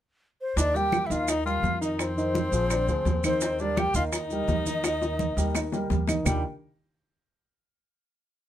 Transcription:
0.41 0.57 C5 medium
0.56 1.06 D#2 medium
0.56 0.72 D#3 medium
0.56 0.77 D4 medium
0.56 0.72 D#4 medium
0.56 0.78 D5 medium
0.56 0.72 D#5 medium
0.56 high bongo medium
0.56 high conga soft
0.56 maracas medium
0.75 1.04 G3 medium
0.75 1.07 G4 medium
0.75 1.04 G4 medium
0.75 1.05 A#4 medium
0.75 1.08 G5 loud
0.75 high bongo soft
0.75 high conga soft
0.75 maracas soft
0.92 high bongo medium
0.92 high conga medium
0.92 claves medium
0.92 maracas soft
1.05 1.12 E4 medium
1.05 1.14 E5 medium
1.10 1.60 D#2 medium
1.10 1.39 D#3 medium
1.10 1.39 D#4 medium
1.10 1.30 F4 medium
1.10 1.40 D#5 medium
1.10 1.32 F5 medium
1.10 high bongo soft
1.10 high conga soft
1.10 maracas medium
1.28 1.45 D#4 medium
1.28 1.47 D#5 medium
1.28 high bongo medium
1.28 high conga soft
1.28 claves medium
1.28 maracas medium
1.45 1.75 G3 medium
1.45 1.79 F4 medium
1.45 1.75 G4 medium
1.45 1.75 A#4 medium
1.45 1.80 F5 loud
1.45 high bongo soft
1.45 high conga soft
1.45 maracas soft
1.63 2.46 F2 medium
1.63 high bongo soft
1.63 low bongo medium
1.63 high conga medium
1.63 maracas soft
1.81 2.10 D#3 medium
1.81 2.02 D#4 medium
1.81 2.11 D#4 medium
1.81 2.11 D#5 medium
1.81 2.02 D#5 medium
1.81 maracas medium
1.99 3.24 C4 medium
1.99 3.25 C5 loud
1.99 high bongo medium
1.99 high conga soft
1.99 claves medium
1.99 maracas medium
2.17 2.46 D#3 medium
2.17 2.47 D#4 medium
2.17 2.47 D#5 medium
2.17 high bongo soft
2.17 high conga soft
2.17 maracas soft
2.35 high bongo medium
2.35 high conga medium
2.35 maracas soft
2.52 2.85 A#1 medium
2.52 2.67 F3 medium
2.52 2.68 F4 medium
2.52 2.68 G#4 medium
2.52 high bongo soft
2.52 high conga soft
2.52 maracas medium
2.70 2.86 D3 medium
2.70 2.86 D4 medium
2.70 2.86 D5 medium
2.70 high bongo medium
2.70 high conga soft
2.70 claves medium
2.70 maracas medium
2.87 3.04 D2 medium
2.87 3.18 F3 medium
2.87 3.18 F4 medium
2.87 3.18 G#4 medium
2.87 high bongo soft
2.87 high conga soft
2.87 maracas soft
3.05 3.89 D#2 medium
3.05 high bongo soft
3.05 low bongo medium
3.05 high conga medium
3.05 maracas soft
3.24 3.39 D#3 medium
3.24 3.62 C4 medium
3.24 3.39 D#4 medium
3.24 3.63 C5 medium
3.24 3.39 D#5 medium
3.24 high conga medium
3.24 claves medium
3.24 maracas medium
3.41 3.57 D#3 medium
3.41 3.57 D#4 medium
3.41 3.57 D#5 medium
3.41 high bongo medium
3.41 high conga soft
3.41 maracas medium
3.59 3.89 G3 medium
3.59 3.79 D4 medium
3.59 3.89 G4 medium
3.59 3.89 A#4 medium
3.59 3.81 D5 medium
3.59 high bongo soft
3.59 high conga soft
3.59 maracas soft
3.77 3.95 G4 medium
3.77 3.96 G5 medium
3.77 high bongo medium
3.77 high conga medium
3.77 claves medium
3.77 maracas soft
3.94 4.44 D#2 medium
3.94 4.25 D#3 medium
3.94 4.25 D#4 medium
3.94 4.04 F4 medium
3.94 4.25 D#5 medium
3.94 4.03 F5 medium
3.94 high bongo soft
3.94 high conga soft
3.94 maracas medium
4.12 5.87 D#4 medium
4.12 5.88 D#5 medium
4.12 high bongo medium
4.12 high conga soft
4.12 claves medium
4.12 maracas medium
4.30 4.61 G3 medium
4.30 4.61 G4 medium
4.30 4.61 A#4 medium
4.30 high bongo soft
4.30 high conga soft
4.30 maracas soft
4.48 5.31 D#2 medium
4.48 high bongo soft
4.48 low bongo medium
4.48 high conga medium
4.48 maracas soft
4.66 4.96 D#3 medium
4.66 4.96 D#4 medium
4.66 4.96 D#5 medium
4.66 high conga medium
4.66 maracas medium
4.84 high bongo medium
4.84 high conga soft
4.84 claves medium
4.84 maracas medium
5.02 5.31 D#3 medium
5.02 5.31 D#4 medium
5.02 5.32 D#5 medium
5.02 high bongo medium
5.02 high conga soft
5.02 maracas soft
5.19 high conga medium
5.19 maracas soft
5.37 5.87 D#2 medium
5.37 5.52 G3 medium
5.37 5.52 G4 medium
5.37 5.52 A#4 medium
5.37 high conga soft
5.37 maracas medium
5.55 5.70 D#3 medium
5.55 5.70 D#4 medium
5.55 5.70 D#5 medium
5.55 low bongo medium
5.55 high conga soft
5.55 claves medium
5.55 maracas medium
5.72 6.02 G3 medium
5.72 6.02 G4 medium
5.72 6.02 A#4 medium
5.72 low bongo medium
5.72 high conga soft
5.72 maracas soft
5.90 6.22 D#2 medium
5.90 low bongo medium
5.90 high conga medium
5.90 maracas soft
6.07 6.23 D#3 medium
6.07 6.23 D#4 medium
6.07 6.23 D#5 medium
6.07 low bongo medium
6.07 high conga medium
6.07 claves medium
6.07 maracas medium
6.25 6.42 D#2 medium
6.25 6.42 D#3 medium
6.25 6.43 G3 medium
6.25 6.42 A#3 medium
6.25 6.42 D4 medium
6.25 6.42 D#4 medium
6.25 6.42 F4 medium
6.25 6.42 G4 medium
6.25 6.43 G5 medium
6.25 low bongo loud
6.25 low conga loud
6.25 claves medium
6.25 maracas medium

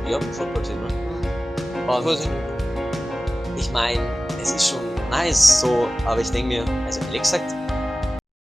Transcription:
0.00 2.22 A#1 medium
0.00 2.22 A#2 medium
0.00 0.72 F3 medium
0.00 0.04 C#4 medium
0.00 0.72 C#4 medium
0.00 0.05 F4 medium
0.00 0.71 F4 medium
0.00 0.05 A#4 medium
0.00 0.71 A#4 medium
0.00 0.06 C#5 medium
0.04 0.35 C#4 medium
0.04 0.35 F4 medium
0.04 0.35 A#4 medium
0.04 0.35 C#5 medium
0.21 snare loud
0.21 clap medium
0.21 closed hi-hat medium
0.38 1.13 C#4 medium
0.38 1.14 F4 medium
0.38 1.14 A#4 medium
0.38 1.14 C5 medium
0.56 kick medium
0.56 closed hi-hat medium
0.72 1.24 A#2 medium
0.72 1.22 F3 medium
0.72 1.23 C#4 medium
0.72 1.24 F4 medium
0.72 1.23 A#4 medium
0.89 kick medium
0.89 closed hi-hat medium
1.22 1.74 F3 medium
1.22 1.68 C#4 medium
1.22 1.74 C#4 medium
1.22 1.68 F4 medium
1.22 1.73 F4 medium
1.22 1.69 A#4 medium
1.22 1.73 A#4 medium
1.22 1.69 C#5 medium
1.22 kick medium
1.22 closed hi-hat medium
1.58 snare loud
1.58 clap medium
1.58 closed hi-hat medium
1.74 2.26 A#2 medium
1.74 2.24 F3 medium
1.74 2.19 C#4 medium
1.74 2.25 C#4 medium
1.74 2.19 F4 medium
1.74 2.26 F4 medium
1.74 2.25 A#4 medium
1.74 2.20 A#4 medium
1.74 2.20 C5 medium
1.92 open hi-hat medium
2.24 4.93 A#1 medium
2.24 4.93 A#2 medium
2.24 2.57 F3 medium
2.24 2.70 C#4 medium
2.24 2.58 C#4 medium
2.24 2.70 F4 medium
2.24 2.59 F4 medium
2.24 2.70 A#4 medium
2.24 2.60 A#4 medium
2.24 2.71 C#5 medium
2.24 kick medium
2.24 closed hi-hat medium
2.58 3.44 F3 medium
2.58 3.44 C#4 medium
2.58 3.43 F4 medium
2.58 3.43 A#4 medium
2.58 kick medium
2.58 closed hi-hat medium
2.76 3.06 C#4 medium
2.76 3.06 F4 medium
2.76 3.07 A#4 medium
2.76 3.07 C#5 medium
2.76 closed hi-hat soft
2.93 snare loud
2.93 clap medium
2.93 closed hi-hat medium
3.10 3.85 C#4 medium
3.10 3.85 F4 medium
3.10 3.86 A#4 medium
3.10 3.86 C5 medium
3.27 kick medium
3.27 closed hi-hat medium
3.44 3.96 A#2 medium
3.44 3.93 F3 medium
3.44 3.95 C#4 medium
3.44 3.95 F4 medium
3.44 3.95 A#4 medium
3.44 snare soft
3.44 closed hi-hat soft
3.61 kick medium
3.61 closed hi-hat medium
3.94 4.46 F3 medium
3.94 4.40 C#4 medium
3.94 4.45 C#4 medium
3.94 4.40 F4 medium
3.94 4.45 F4 medium
3.94 4.41 A#4 medium
3.94 4.44 A#4 medium
3.94 4.41 D#5 medium
3.94 kick medium
3.94 closed hi-hat medium
4.30 snare loud
4.30 clap medium
4.30 closed hi-hat medium
4.45 4.98 A#2 medium
4.45 4.96 F3 medium
4.45 4.91 C#4 medium
4.45 4.97 C#4 medium
4.45 4.91 F4 medium
4.45 4.97 F4 medium
4.45 4.97 A#4 medium
4.45 4.91 A#4 medium
4.45 4.92 C#5 medium
4.64 open hi-hat medium
4.96 7.65 G#1 medium
4.96 7.65 G#2 medium
4.96 5.29 G#3 medium
4.96 5.42 C4 medium
4.96 5.30 C4 medium
4.96 5.42 D#4 medium
4.96 5.31 D#4 medium
4.96 5.42 G#4 medium
4.96 5.32 G#4 medium
4.96 5.43 C5 medium
4.96 kick medium
4.96 closed hi-hat medium
5.30 6.16 G#3 medium
5.30 6.15 C4 medium
5.30 6.15 D#4 medium
5.30 6.14 G#4 medium
5.30 kick medium
5.30 closed hi-hat medium
5.48 5.78 C4 medium
5.48 5.78 D#4 medium
5.48 5.78 G#4 medium
5.48 5.79 D#5 medium
5.48 closed hi-hat soft
5.65 snare loud
5.65 clap medium
5.65 closed hi-hat medium
5.82 6.57 C4 medium
5.82 6.57 D#4 medium
5.82 6.57 G#4 medium
5.82 6.58 A#4 medium
5.99 kick medium
5.99 closed hi-hat medium
6.15 6.68 G#2 medium
6.15 6.68 D#3 medium
6.15 6.65 G#3 medium
6.15 6.66 C4 medium
6.15 6.67 D#4 medium
6.15 6.67 G#4 medium
6.15 snare soft
6.33 kick medium
6.33 closed hi-hat medium
6.66 7.18 G#3 medium
6.66 7.12 C4 medium
6.66 7.17 C4 medium
6.66 7.12 D#4 medium
6.66 7.17 D#4 medium
6.66 7.12 G#4 medium
6.66 7.16 G#4 medium
6.66 7.12 C5 medium
6.66 kick medium
6.66 closed hi-hat medium
7.01 snare loud
7.01 clap medium
7.01 closed hi-hat medium
7.17 7.70 G#2 medium
7.17 7.70 D#3 medium
7.17 7.67 G#3 medium
7.17 7.62 C4 medium
7.17 7.68 C4 medium
7.17 7.63 D#4 medium
7.17 7.69 D#4 medium
7.17 7.69 G#4 medium
7.17 7.63 G#4 medium
7.17 7.63 D#5 medium
7.36 open hi-hat medium
7.68 8.19 G#1 medium
7.68 8.19 G#2 medium
7.68 8.01 G#3 medium
7.68 8.14 C4 medium
7.68 8.02 C4 medium
7.68 8.14 D#4 medium
7.68 8.03 D#4 medium
7.68 8.14 G#4 medium
7.68 8.04 G#4 medium
7.68 8.14 D#5 medium
7.68 kick medium
7.68 closed hi-hat medium
8.02 8.19 G#3 medium
8.02 8.19 C4 medium
8.02 8.19 D#4 medium
8.02 8.19 G#4 medium
8.02 kick medium
8.02 closed hi-hat medium

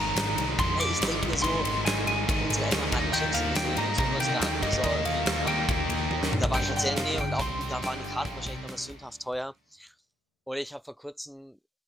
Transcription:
0.00 0.11 G#1 medium
0.00 0.57 G#2 medium
0.00 0.58 D#3 loud
0.00 0.58 G#3 loud
0.00 2.16 C4 medium
0.00 0.59 A#5 loud
0.16 0.33 G#1 medium
0.16 snare loud
0.16 ride loud
0.37 0.54 C2 medium
0.37 ride medium
0.58 0.93 F2 medium
0.58 1.41 G#2 medium
0.58 1.43 D#3 medium
0.58 1.44 G#3 loud
0.58 0.79 C6 loud
0.58 kick loud
0.58 ride loud
0.80 1.42 D6 loud
0.80 ride medium
1.01 1.18 G#1 medium
1.01 snare loud
1.01 ride loud
1.22 1.39 C2 loud
1.22 kick medium
1.22 ride medium
1.33 kick medium
1.42 1.61 G#1 loud
1.42 2.27 G#2 loud
1.42 2.28 D#3 loud
1.42 1.87 C6 loud
1.42 kick loud
1.42 ride loud
1.47 2.29 G#3 loud
1.64 1.82 G#1 medium
1.64 ride medium
1.85 2.03 G#1 medium
1.85 2.06 G#5 loud
1.85 snare loud
1.85 ride loud
2.07 2.24 G#1 medium
2.07 2.88 G#5 loud
2.07 ride medium
2.28 2.45 G#1 loud
2.28 2.91 G#2 medium
2.28 2.91 D#3 medium
2.28 2.92 G#3 medium
2.28 kick loud
2.28 ride loud
2.50 2.67 G#1 medium
2.50 ride medium
2.71 2.88 D2 medium
2.71 snare loud
2.71 ride loud
2.92 3.09 D#2 loud
2.92 3.80 D#3 loud
2.92 3.78 A#3 loud
2.92 3.76 D#4 loud
2.92 kick loud
2.92 ride medium
3.13 3.30 D#2 loud
3.13 3.33 G5 loud
3.13 ride loud
3.34 3.52 D#2 loud
3.34 3.56 F5 medium
3.34 ride medium
3.55 3.73 D#2 loud
3.55 3.78 G5 loud
3.55 snare loud
3.55 ride loud
3.76 3.94 G#2 medium
3.76 4.60 D#3 medium
3.76 4.63 A#3 medium
3.76 4.61 D#4 medium
3.76 3.98 A#5 loud
3.76 ride medium
3.98 4.32 C3 loud
3.98 4.19 A#5 loud
3.98 kick loud
3.98 ride loud
4.20 4.64 G5 loud
4.20 ride medium
4.40 4.58 D#2 medium
4.40 snare loud
4.40 ride loud
4.61 4.79 G2 loud
4.61 5.46 D#3 loud
4.61 5.47 A#3 loud
4.61 5.45 D#4 loud
4.61 4.82 D#5 loud
4.61 kick medium
4.61 ride medium
4.73 kick medium
4.83 5.01 D#2 loud
4.83 5.03 D#5 medium
4.83 kick loud
4.83 ride loud
5.05 5.22 D#2 medium
5.05 5.47 F5 loud
5.05 ride medium
5.26 5.43 D#2 medium
5.26 snare loud
5.26 ride loud
5.46 5.64 D#2 loud
5.46 6.32 D#3 medium
5.46 6.31 A#3 medium
5.46 6.31 D#4 medium
5.46 6.29 G5 medium
5.46 ride medium
5.68 5.85 D#2 loud
5.68 kick loud
5.68 ride loud
5.89 6.07 D#2 loud
5.89 ride medium
6.10 6.28 D#2 medium
6.10 high tom medium
6.23 snare medium
6.32 6.49 A#2 loud
6.32 mid tom medium
6.44 kick loud
6.54 6.94 G1 medium
6.54 6.96 G2 medium
6.54 6.96 D3 medium
6.54 6.96 G3 medium
6.54 6.74 G5 medium
6.54 kick loud
6.54 closed hi-hat medium
6.76 7.20 F5 medium
6.76 closed hi-hat medium
6.96 7.16 F1 medium
6.96 7.17 F2 medium
6.96 7.17 C3 loud
6.96 7.18 F3 medium
6.96 snare loud
6.96 closed hi-hat medium
7.18 7.38 G1 medium
7.18 7.35 G2 medium
7.18 7.35 D3 medium
7.18 7.41 G5 medium
7.18 kick medium
7.18 closed hi-hat medium
7.38 7.79 C2 medium
7.38 7.81 C3 medium
7.38 7.81 G3 medium
7.38 7.82 C4 loud
7.38 7.84 C6 loud
7.38 kick loud
7.38 closed hi-hat medium
7.61 closed hi-hat medium
7.81 8.21 G1 medium
7.81 8.24 G2 medium
7.81 8.24 D3 medium
7.81 8.24 G3 medium
7.81 9.50 G5 medium
7.81 snare loud
7.81 closed hi-hat medium
8.04 closed hi-hat medium
8.24 8.45 A#1 medium
8.24 8.45 A#2 medium
8.24 8.46 F3 medium
8.24 8.46 A#3 medium
8.24 kick loud
8.24 closed hi-hat medium
8.46 8.86 C2 medium
8.46 8.88 C3 medium
8.46 8.88 G3 medium
8.46 8.89 C4 medium
8.46 kick medium
8.46 closed hi-hat medium
8.68 snare loud
8.68 closed hi-hat medium
8.89 9.29 D2 medium
8.89 9.31 D3 medium
8.89 9.32 A3 medium
8.89 9.32 D4 medium
8.89 kick medium
8.89 closed hi-hat medium
9.11 closed hi-hat medium
9.32 9.52 F2 medium
9.32 9.52 F3 medium
9.32 9.53 C4 medium
9.32 9.53 F4 medium
9.32 kick medium
9.32 closed hi-hat medium
9.53 9.93 D2 medium
9.53 9.95 D3 medium
9.53 9.96 A3 medium
9.53 9.96 D4 medium
9.53 snare medium
9.65 high tom medium
9.76 mid tom medium
9.86 floor tom medium

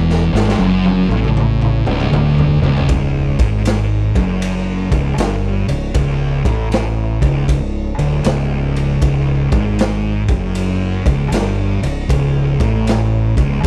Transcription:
0.00 0.29 E1 loud
0.00 0.32 E2 loud
0.10 snare soft
0.33 0.57 G#1 loud
0.33 0.58 G#2 loud
0.33 snare medium
0.48 snare medium
0.59 1.06 F#1 medium
0.59 1.08 F#2 loud
0.59 high tom medium
0.85 high tom medium
1.09 1.81 A1 loud
1.09 1.85 A2 loud
1.09 high tom medium
1.24 mid tom medium
1.37 mid tom medium
1.62 mid tom medium
1.86 2.10 C#1 loud
1.86 2.11 C#2 loud
1.86 mid tom medium
2.00 mid tom medium
2.12 2.59 D1 loud
2.12 2.61 D2 medium
2.12 mid tom loud
2.38 floor tom medium
2.61 2.86 C#1 loud
2.61 2.88 C#2 loud
2.61 floor tom loud
2.77 floor tom loud
2.89 3.35 C#1 medium
2.89 3.37 C#2 loud
2.89 kick loud
2.89 ride loud
3.39 4.11 G#1 loud
3.39 4.14 G#2 medium
3.39 kick loud
3.39 ride medium
3.65 snare loud
3.65 ride loud
4.15 4.88 F#1 medium
4.15 4.90 F#2 loud
4.15 kick loud
4.15 ride medium
4.42 ride loud
4.91 5.16 C#1 medium
4.91 5.17 C#2 loud
4.91 kick loud
4.91 ride medium
5.17 5.65 G1 medium
5.17 5.67 G2 medium
5.17 snare loud
5.17 ride loud
5.68 5.93 C#1 medium
5.68 5.89 C#2 medium
5.68 ride medium
5.94 6.41 C#1 medium
5.94 6.44 C#2 loud
5.94 kick loud
5.94 ride loud
6.45 7.18 A1 loud
6.45 7.20 A2 loud
6.45 kick loud
6.45 ride medium
6.72 snare loud
6.72 ride medium
7.22 7.46 C#1 loud
7.22 7.47 C#2 loud
7.22 kick loud
7.22 ride medium
7.48 7.95 C#1 medium
7.48 7.89 C#2 medium
7.48 kick medium
7.48 ride medium
7.98 8.23 D1 loud
7.98 8.24 D2 loud
7.98 ride medium
8.24 8.97 C#1 loud
8.24 9.01 C#2 medium
8.24 snare loud
8.24 ride loud
8.76 ride medium
9.01 9.48 C#1 medium
9.01 9.51 C#2 loud
9.01 kick loud
9.01 ride loud
9.52 10.25 G#1 medium
9.52 10.30 G#2 loud
9.52 kick loud
9.52 ride medium
9.79 snare loud
9.79 ride loud
10.28 11.01 F#1 medium
10.28 11.05 F#2 loud
10.28 kick loud
10.28 ride medium
10.55 ride loud
11.05 11.30 C#1 loud
11.05 11.32 C#2 loud
11.05 kick loud
11.05 ride medium
11.31 11.79 G1 loud
11.31 11.81 G2 loud
11.31 snare loud
11.31 ride loud
11.82 12.07 C#1 medium
11.82 12.04 C#2 medium
11.82 ride medium
12.09 12.56 C#1 loud
12.09 12.58 C#2 loud
12.09 kick loud
12.09 ride loud
12.60 13.33 A1 loud
12.60 13.35 A2 loud
12.60 kick loud
12.60 ride medium
12.87 snare loud
12.87 ride loud
13.37 13.61 C#1 loud
13.37 13.62 C#2 loud
13.37 kick loud
13.37 ride medium
13.63 13.67 E2 loud
13.63 kick loud

